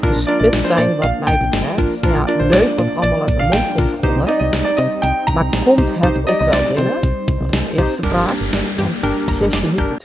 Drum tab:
HH |xxxxxxxo|xxxxxxxo|xxxxxxxo|xxxxxxxo|
SD |--o---o-|--o---o-|--o---o-|--o---o-|
BD |o----o-o|o----o-o|o----o-o|o---oo-o|

HH |xxxxxxxx|
SD |--o---o-|
BD |o----o-o|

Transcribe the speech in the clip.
gespitst zijn wat mij betreft. Van ja, leuk wat er allemaal uit mijn mond komt rollen. Maar komt het ook wel binnen? Dat is de eerste vraag. Want vergis je niet, dat